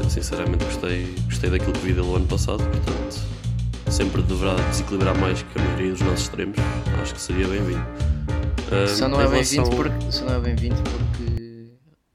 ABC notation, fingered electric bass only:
X:1
M:4/4
L:1/16
Q:1/4=105
K:Bbmix
V:1 name="Fingered electric bass" clef=bass
B,,, z2 A,,, z2 A,,, z B,,,2 z A,,, z B,,, G,,, A,,, | B,,, z2 A,,, z2 A,,, z B,,,2 z A,,, z B,,, G,,, A,,, | B,,,2 z B,,, B,,,2 z B,,,2 z B,,,2 z2 B,,,2 | B,,, z2 A,,, z B,,,2 z D,,2 z3 B,, z A,,, |
B,,, z2 A,,, z B,,,2 z2 D,, z B,,, z B,, z A,,, |]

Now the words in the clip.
Eu sinceramente gostei, gostei daquilo que vi dele o ano passado, portanto, sempre deverá desequilibrar mais que a maioria dos nossos extremos. Acho que seria bem-vindo. Uh, Só não é relação- bem-vindo porque, só não é bem-vindo porque